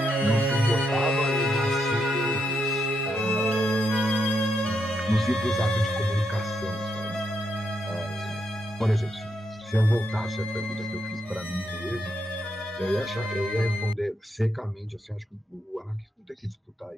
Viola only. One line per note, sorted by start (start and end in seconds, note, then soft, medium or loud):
0.00 0.12 E5 loud
0.10 0.51 C#5 loud
0.50 0.90 B4 loud
0.88 1.27 C#5 loud
1.25 2.38 B4 loud
2.40 3.17 G#4 loud
3.15 3.90 A4 loud
3.91 4.30 B4 medium
4.28 4.67 C#5 loud
4.65 5.47 D#5 loud
5.45 5.90 C#5 medium
5.88 6.33 D#5 medium
6.31 9.26 E5 medium
11.28 12.07 D#5 medium
12.05 12.45 C#5 medium
12.43 12.81 B4 medium
12.81 13.60 C5 medium
13.59 13.93 G#4 medium